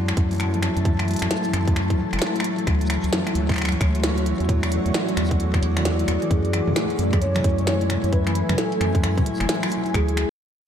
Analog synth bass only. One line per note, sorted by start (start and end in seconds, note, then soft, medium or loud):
0.00 0.13 F#2 medium
0.17 0.70 F#2 medium
0.77 1.16 F#2 medium
1.22 1.28 F#2 medium
1.53 1.95 F#2 medium
2.13 2.19 F#1 medium
2.67 2.98 D2 loud
3.04 3.10 D2 medium
3.35 3.77 D2 medium
3.81 4.34 D2 medium
4.40 4.80 E2 medium
4.86 4.92 E2 medium
5.17 5.59 E2 loud
5.62 6.04 E2 loud
6.08 6.18 E2 medium
6.31 6.61 F#2 loud
6.68 6.74 F#2 medium
6.99 7.41 F#2 loud
7.44 7.98 F#2 medium
8.04 8.43 F#2 medium
8.49 8.56 F#2 medium
8.81 9.22 F#2 loud
9.40 9.47 F#1 medium
9.94 10.25 D2 loud